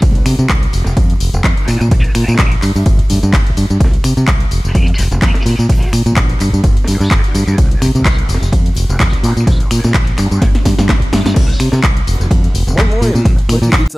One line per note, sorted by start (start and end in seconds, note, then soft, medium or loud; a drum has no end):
0.02 0.18 C2 loud
0.02 kick loud
0.02 closed hi-hat medium
0.02 ride medium
0.02 tambourine soft
0.15 closed hi-hat soft
0.26 0.34 C3 medium
0.26 finger snap medium
0.26 open hi-hat loud
0.26 tambourine medium
0.39 0.46 C3 loud
0.39 closed hi-hat soft
0.39 tambourine soft
0.49 0.65 C2 medium
0.49 kick loud
0.49 clap loud
0.49 closed hi-hat medium
0.49 ride medium
0.49 tambourine soft
0.63 closed hi-hat medium
0.73 0.81 F1 medium
0.73 open hi-hat loud
0.73 tambourine medium
0.86 0.93 F1 medium
0.86 tambourine soft
0.97 1.12 F2 loud
0.97 kick loud
0.97 closed hi-hat medium
0.97 ride medium
0.97 tambourine soft
1.10 closed hi-hat medium
1.20 1.29 F1 medium
1.20 open hi-hat loud
1.20 tambourine medium
1.33 1.40 F1 loud
1.33 closed hi-hat soft
1.33 tambourine soft
1.44 1.52 F2 loud
1.44 kick loud
1.44 clap loud
1.44 closed hi-hat medium
1.44 ride medium
1.44 tambourine soft
1.57 closed hi-hat medium
1.68 1.76 A#2 loud
1.68 open hi-hat loud
1.68 tambourine medium
1.81 1.87 A#2 medium
1.81 closed hi-hat soft
1.81 tambourine soft
1.91 2.04 A#1 loud
1.91 kick loud
1.91 closed hi-hat medium
1.91 ride medium
1.91 tambourine soft
2.04 muted fingered electric bass stroke soft
2.04 closed hi-hat medium
2.15 2.23 A#2 medium
2.15 finger snap medium
2.15 open hi-hat loud
2.15 tambourine medium
2.28 2.35 A#2 loud
2.28 closed hi-hat soft
2.28 tambourine soft
2.39 2.54 A#1 medium
2.39 kick loud
2.39 clap loud
2.39 closed hi-hat medium
2.39 ride medium
2.52 closed hi-hat soft
2.62 2.70 G2 medium
2.62 clap soft
2.62 open hi-hat loud
2.62 tambourine medium
2.76 2.82 G2 medium
2.76 tambourine soft
2.86 2.99 G1 loud
2.86 kick loud
2.86 closed hi-hat medium
2.86 ride medium
2.86 tambourine soft
2.99 muted fingered electric bass stroke soft
2.99 closed hi-hat medium
3.10 3.18 G2 medium
3.10 open hi-hat loud
3.10 tambourine medium
3.23 3.35 G2 loud
3.23 closed hi-hat soft
3.23 tambourine soft
3.33 3.41 G1 medium
3.33 kick loud
3.33 clap loud
3.33 closed hi-hat medium
3.33 ride medium
3.33 tambourine soft
3.47 closed hi-hat medium
3.57 3.65 G2 medium
3.57 open hi-hat loud
3.57 tambourine medium
3.70 3.77 G2 medium
3.70 closed hi-hat soft
3.70 tambourine soft
3.80 3.96 C2 loud
3.80 kick loud
3.80 closed hi-hat medium
3.80 ride medium
3.80 tambourine soft
3.94 closed hi-hat soft
4.04 4.12 C3 medium
4.04 finger snap medium
4.04 open hi-hat loud
4.04 tambourine medium
4.17 4.24 C3 loud
4.17 closed hi-hat soft
4.17 tambourine soft
4.28 4.43 C2 medium
4.28 kick loud
4.28 clap loud
4.28 closed hi-hat medium
4.28 ride medium
4.28 tambourine soft
4.40 closed hi-hat medium
4.51 4.59 F1 medium
4.51 open hi-hat medium
4.51 tambourine medium
4.65 4.71 F1 medium
4.65 tambourine soft
4.75 4.90 F2 loud
4.75 kick loud
4.75 closed hi-hat medium
4.75 ride medium
4.75 tambourine soft
4.88 closed hi-hat soft
4.98 5.07 F1 medium
4.98 open hi-hat loud
4.98 tambourine medium
5.11 5.18 F1 loud
5.11 closed hi-hat soft
5.11 tambourine soft
5.22 5.30 F2 loud
5.22 kick loud
5.22 clap loud
5.22 closed hi-hat medium
5.22 ride medium
5.22 tambourine soft
5.35 closed hi-hat medium
5.46 5.54 A#2 loud
5.46 open hi-hat medium
5.46 tambourine medium
5.59 5.65 A#2 loud
5.59 closed hi-hat soft
5.59 tambourine soft
5.69 5.82 A#1 loud
5.69 kick loud
5.69 closed hi-hat medium
5.69 ride medium
5.69 tambourine soft
5.83 muted fingered electric bass stroke soft
5.83 closed hi-hat medium
5.93 6.01 A#2 medium
5.93 finger snap medium
5.93 open hi-hat loud
5.93 tambourine medium
6.06 6.13 A#2 medium
6.06 closed hi-hat soft
6.06 tambourine soft
6.16 6.32 A#1 medium
6.16 kick loud
6.16 clap loud
6.16 closed hi-hat medium
6.16 ride medium
6.16 tambourine soft
6.29 closed hi-hat medium
6.40 6.48 G2 medium
6.40 clap soft
6.40 open hi-hat medium
6.40 tambourine medium
6.53 6.60 G2 medium
6.53 tambourine soft
6.64 6.76 G1 loud
6.64 kick loud
6.64 closed hi-hat medium
6.64 ride medium
6.64 tambourine soft
6.77 muted fingered electric bass stroke soft
6.77 closed hi-hat medium
6.88 6.96 G2 medium
6.88 open hi-hat loud
6.88 tambourine medium
7.00 7.07 G2 loud
7.00 closed hi-hat soft
7.00 tambourine soft
7.11 7.19 G1 loud
7.11 kick loud
7.11 clap loud
7.11 closed hi-hat medium
7.11 ride medium
7.11 tambourine soft
7.24 closed hi-hat medium
7.35 7.43 G2 loud
7.35 open hi-hat medium
7.35 tambourine medium
7.47 7.54 G2 medium
7.47 closed hi-hat soft
7.47 tambourine soft
7.58 7.74 C2 loud
7.58 kick loud
7.58 closed hi-hat medium
7.58 ride medium
7.58 tambourine soft
7.71 closed hi-hat medium
7.82 7.90 C3 medium
7.82 finger snap medium
7.82 open hi-hat loud
7.82 tambourine medium
7.95 8.02 C3 loud
7.95 closed hi-hat soft
7.95 tambourine soft
8.05 8.21 C2 medium
8.05 kick loud
8.05 clap loud
8.05 closed hi-hat medium
8.05 ride medium
8.05 tambourine soft
8.19 closed hi-hat medium
8.29 8.37 F1 medium
8.29 open hi-hat medium
8.29 tambourine medium
8.42 8.49 F1 medium
8.42 tambourine soft
8.52 8.68 F2 loud
8.52 kick loud
8.52 closed hi-hat medium
8.52 ride medium
8.52 tambourine soft
8.66 closed hi-hat medium
8.76 8.84 F1 medium
8.76 open hi-hat loud
8.76 tambourine medium
8.89 8.96 F1 loud
8.89 closed hi-hat soft
8.89 tambourine soft
9.00 9.08 F2 loud
9.00 kick loud
9.00 clap loud
9.00 closed hi-hat medium
9.00 ride medium
9.00 tambourine soft
9.13 closed hi-hat medium
9.23 9.32 A#2 loud
9.23 open hi-hat medium
9.23 tambourine medium
9.37 9.43 A#2 medium
9.37 closed hi-hat soft
9.37 tambourine soft
9.47 9.60 A#1 loud
9.47 kick loud
9.47 closed hi-hat medium
9.47 ride medium
9.47 tambourine soft
9.60 muted fingered electric bass stroke soft
9.60 closed hi-hat medium
9.71 9.79 A#2 medium
9.71 finger snap medium
9.71 open hi-hat loud
9.71 tambourine medium
9.84 9.91 A#2 loud
9.84 closed hi-hat soft
9.84 tambourine soft
9.94 10.10 A#1 medium
9.94 kick loud
9.94 clap loud
9.94 closed hi-hat medium
9.94 ride medium
10.07 closed hi-hat medium
10.18 10.26 G2 medium
10.18 finger snap medium
10.18 clap soft
10.18 open hi-hat medium
10.18 tambourine medium
10.31 10.38 G2 medium
10.31 closed hi-hat soft
10.31 tambourine soft
10.42 10.55 G1 loud
10.42 kick loud
10.42 snare medium
10.42 closed hi-hat medium
10.42 ride medium
10.42 tambourine soft
10.55 muted fingered electric bass stroke soft
10.55 snare medium
10.55 closed hi-hat medium
10.65 10.73 G2 medium
10.65 kick medium
10.65 snare medium
10.65 open hi-hat loud
10.65 tambourine medium
10.79 10.90 G2 loud
10.79 snare medium
10.79 closed hi-hat soft
10.79 tambourine soft
10.89 10.97 G1 medium
10.89 kick loud
10.89 snare medium
10.89 clap loud
10.89 closed hi-hat medium
10.89 ride medium
10.89 tambourine soft
11.02 closed hi-hat medium
11.13 11.21 G2 medium
11.13 snare loud
11.13 open hi-hat medium
11.13 tambourine medium
11.26 11.32 G2 medium
11.26 snare medium
11.26 closed hi-hat soft
11.26 tambourine soft
11.36 11.52 C2 loud
11.36 kick loud
11.36 closed hi-hat medium
11.36 crash medium
11.36 ride medium
11.36 tambourine soft
11.49 closed hi-hat medium
11.60 11.68 C3 medium
11.60 finger snap medium
11.60 open hi-hat loud
11.60 tambourine medium
11.73 11.79 C3 medium
11.73 closed hi-hat soft
11.73 tambourine soft
11.83 11.99 C2 medium
11.83 kick loud
11.83 clap loud
11.83 closed hi-hat medium
11.83 ride medium
11.83 tambourine soft
11.97 closed hi-hat medium
12.07 12.15 F1 medium
12.07 open hi-hat medium
12.07 tambourine medium
12.20 12.27 F1 medium
12.20 tambourine soft
12.31 12.46 F2 loud
12.31 kick loud
12.31 closed hi-hat medium
12.31 ride medium
12.31 tambourine soft
12.44 closed hi-hat medium
12.54 12.62 F1 medium
12.54 open hi-hat loud
12.54 tambourine medium
12.67 12.74 F1 loud
12.67 closed hi-hat soft
12.67 tambourine soft
12.78 12.86 F2 loud
12.78 kick loud
12.78 clap loud
12.78 closed hi-hat medium
12.78 ride medium
12.92 closed hi-hat medium
13.01 13.10 A#2 loud
13.01 open hi-hat medium
13.01 tambourine medium
13.15 13.21 A#2 medium
13.15 closed hi-hat soft
13.15 tambourine soft
13.25 13.38 A#1 loud
13.25 kick loud
13.25 closed hi-hat medium
13.25 ride medium
13.25 tambourine soft
13.38 muted fingered electric bass stroke soft
13.38 closed hi-hat medium
13.49 13.57 A#2 medium
13.49 finger snap medium
13.49 open hi-hat loud
13.49 tambourine medium
13.62 13.68 A#2 loud
13.62 closed hi-hat soft
13.62 tambourine soft
13.72 13.88 A#1 medium
13.72 kick loud
13.72 clap loud
13.72 closed hi-hat medium
13.72 ride medium
13.72 tambourine soft